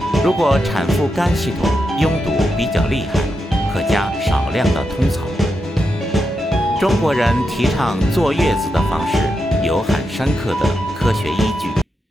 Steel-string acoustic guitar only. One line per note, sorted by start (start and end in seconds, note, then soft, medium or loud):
0.00 0.12 E3 soft
0.00 0.13 G#3 medium
0.00 0.14 D4 soft
0.00 0.14 E4 medium
0.13 0.37 E3 medium
0.13 0.37 G#3 medium
0.13 0.37 D4 medium
0.13 0.36 E4 medium
0.37 0.51 E3 soft
0.37 0.52 G#3 medium
0.37 0.52 D4 medium
0.37 0.51 E4 medium
0.51 0.75 A2 medium
0.51 0.75 E3 medium
0.51 0.75 G3 medium
0.51 0.75 C#4 medium
0.51 0.74 E4 medium
0.75 0.89 G3 soft
0.75 0.89 C#4 soft
0.75 0.89 E4 medium
0.89 1.12 E3 medium
0.89 1.13 G3 medium
0.89 1.13 C#4 medium
0.89 1.11 E4 medium
1.13 1.27 G3 soft
1.13 1.27 C#4 medium
1.13 1.27 E4 medium
1.27 1.50 A2 medium
1.27 1.51 E3 medium
1.27 1.51 G3 medium
1.27 1.50 C#4 medium
1.27 1.49 E4 loud
1.50 1.64 G3 soft
1.50 1.65 C#4 medium
1.50 1.64 E4 medium
1.64 1.88 E3 medium
1.64 1.88 G3 medium
1.64 1.87 C#4 medium
1.64 1.86 E4 medium
1.87 2.02 G3 soft
1.87 2.02 C#4 medium
1.87 2.02 E4 medium
2.01 2.25 E2 medium
2.01 2.25 B2 medium
2.01 2.25 E3 medium
2.01 2.25 G#3 medium
2.01 2.24 D4 medium
2.01 2.23 E4 medium
2.24 2.37 E3 soft
2.24 2.38 G#3 soft
2.24 2.39 D4 medium
2.24 2.39 E4 medium
2.38 2.62 E3 medium
2.38 2.63 G#3 medium
2.38 2.62 D4 medium
2.38 2.61 E4 medium
2.62 2.76 E3 medium
2.62 2.77 G#3 medium
2.62 2.77 D4 medium
2.62 2.76 E4 medium
2.77 3.00 E2 medium
2.77 3.01 B2 medium
2.77 3.01 E3 medium
2.77 3.01 G#3 medium
2.77 3.00 D4 medium
2.77 2.99 E4 medium
3.00 3.13 E3 soft
3.00 3.14 G#3 soft
3.00 3.15 D4 medium
3.00 3.14 E4 medium
3.15 3.38 E3 medium
3.15 3.38 G#3 medium
3.15 3.37 D4 medium
3.15 3.36 E4 medium
3.38 3.51 E3 medium
3.38 3.52 G#3 medium
3.38 3.52 D4 medium
3.38 3.52 E4 medium
3.52 3.75 E2 medium
3.52 3.76 B2 medium
3.52 3.76 E3 medium
3.52 3.76 G#3 medium
3.52 3.75 D4 medium
3.52 3.74 E4 medium
3.75 3.88 E3 soft
3.75 3.89 G#3 soft
3.75 3.90 D4 medium
3.75 3.89 E4 medium
3.89 4.13 E3 medium
3.89 4.13 G#3 medium
3.89 4.13 D4 medium
3.89 4.11 E4 medium
4.13 4.26 E3 medium
4.13 4.27 G#3 medium
4.13 4.27 D4 medium
4.13 4.27 E4 medium
4.27 4.50 E2 medium
4.27 4.51 B2 medium
4.27 4.51 E3 medium
4.27 4.51 G#3 medium
4.27 4.50 D4 medium
4.27 4.49 E4 medium
4.50 4.63 E3 soft
4.50 4.64 G#3 soft
4.50 4.65 D4 medium
4.50 4.64 E4 medium
4.64 4.88 E3 medium
4.64 4.88 G#3 medium
4.64 4.87 D4 medium
4.64 4.86 E4 medium
4.88 5.02 E3 soft
4.88 5.02 G#3 medium
4.88 5.02 D4 soft
4.88 5.02 E4 medium
5.02 5.25 E2 medium
5.02 5.26 B2 medium
5.02 5.26 E3 medium
5.02 5.26 G#3 medium
5.02 5.25 D4 medium
5.02 5.24 E4 medium
5.26 5.38 E3 medium
5.26 5.40 G#3 medium
5.26 5.40 D4 medium
5.26 5.40 E4 medium
5.40 5.63 E3 medium
5.40 5.64 G#3 medium
5.40 5.63 D4 medium
5.40 5.62 E4 medium
5.63 5.77 E3 medium
5.63 5.77 G#3 medium
5.63 5.78 D4 medium
5.63 5.77 E4 medium
5.77 6.01 E2 medium
5.77 6.01 B2 medium
5.77 6.01 E3 medium
5.77 6.01 G#3 loud
5.77 6.00 D4 medium
5.77 5.99 E4 medium
6.00 6.13 E3 soft
6.00 6.14 G#3 medium
6.00 6.15 D4 medium
6.00 6.14 E4 medium
6.14 6.38 E3 medium
6.14 6.38 G#3 medium
6.14 6.38 D4 medium
6.14 6.37 E4 medium
6.38 6.52 E3 soft
6.38 6.52 G#3 medium
6.38 6.52 D4 medium
6.38 6.52 E4 medium
6.52 6.75 B2 medium
6.52 6.76 D#3 medium
6.52 6.76 A3 medium
6.52 6.75 B3 medium
6.52 6.73 F#4 medium
6.74 6.88 A3 soft
6.74 6.89 B3 soft
6.74 6.89 F#4 medium
6.88 7.12 D#3 medium
6.88 7.13 A3 medium
6.88 7.12 B3 medium
6.88 7.10 F#4 medium
7.12 7.26 A3 soft
7.12 7.27 B3 medium
7.12 7.26 F#4 medium
7.26 7.50 B2 medium
7.26 7.50 D#3 medium
7.26 7.50 A3 loud
7.26 7.49 B3 medium
7.26 7.47 F#4 medium
7.49 7.62 A3 soft
7.49 7.63 B3 soft
7.49 7.63 F#4 medium
7.63 7.87 D#3 medium
7.63 7.87 A3 medium
7.63 7.87 B3 medium
7.63 7.85 F#4 medium
7.86 8.01 A3 soft
7.86 8.01 B3 medium
7.86 8.01 F#4 medium
8.00 8.25 A2 medium
8.00 8.25 E3 medium
8.00 8.25 G3 medium
8.00 8.24 C#4 loud
8.00 8.23 E4 loud
8.24 8.38 G3 soft
8.24 8.39 C#4 medium
8.24 8.39 E4 medium
8.38 8.62 E3 medium
8.38 8.63 G3 medium
8.38 8.62 C#4 medium
8.38 8.60 E4 medium
8.62 8.76 G3 soft
8.62 8.76 C#4 medium
8.62 8.76 E4 medium
8.76 9.00 A2 medium
8.76 9.00 E3 medium
8.76 9.00 G3 medium
8.76 8.99 C#4 medium
8.76 8.98 E4 medium
8.99 9.12 G3 soft
8.99 9.13 C#4 medium
8.99 9.14 E4 medium
9.13 9.37 E3 medium
9.13 9.37 G3 medium
9.13 9.37 C#4 medium
9.13 9.35 E4 medium
9.37 9.52 G3 soft
9.37 9.52 C#4 medium
9.37 9.51 E4 medium
9.51 9.75 E2 medium
9.51 9.75 B2 medium
9.51 9.75 E3 medium
9.51 9.75 G#3 medium
9.51 9.74 D4 medium
9.51 9.73 E4 medium
9.74 9.87 E3 soft
9.74 9.88 G#3 soft
9.74 9.89 D4 medium
9.74 9.89 E4 medium
9.88 10.12 E3 medium
9.88 10.12 G#3 medium
9.88 10.11 D4 medium
9.88 10.10 E4 medium
10.12 10.26 E3 medium
10.12 10.26 G#3 medium
10.12 10.26 D4 medium
10.12 10.26 E4 medium
10.26 10.50 E2 medium
10.26 10.50 B2 medium
10.26 10.50 E3 medium
10.26 10.50 G#3 loud
10.26 10.49 D4 loud
10.26 10.48 E4 loud
10.49 10.62 E3 soft
10.49 10.63 G#3 medium
10.49 10.64 D4 medium
10.49 10.64 E4 medium
10.63 10.87 E3 medium
10.63 10.87 G#3 medium
10.63 10.86 D4 medium
10.63 10.85 E4 medium
10.86 11.00 E3 medium
10.86 11.00 G#3 soft
10.86 11.01 D4 medium
10.86 11.01 E4 medium
11.01 11.25 E2 medium
11.01 11.25 B2 medium
11.01 11.25 E3 medium
11.01 11.25 G#3 medium
11.01 11.24 D4 medium
11.01 11.23 E4 medium
11.25 11.37 E3 soft
11.25 11.38 G#3 soft
11.25 11.39 D4 medium
11.25 11.39 E4 medium
11.38 11.62 E3 medium
11.38 11.63 G#3 medium
11.38 11.62 D4 medium
11.38 11.61 E4 medium
11.62 11.76 E3 medium
11.62 11.76 G#3 medium
11.62 11.76 D4 medium
11.62 11.76 E4 medium
11.76 11.82 E2 medium
11.76 11.82 B2 medium
11.76 11.82 E3 medium
11.76 11.82 G#3 medium
11.76 11.82 D4 medium
11.76 11.82 E4 medium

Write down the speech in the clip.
如果产妇肝系统拥堵比较厉害，可加少量的通草。中国人提倡坐月子的方式有很深刻的科学依据，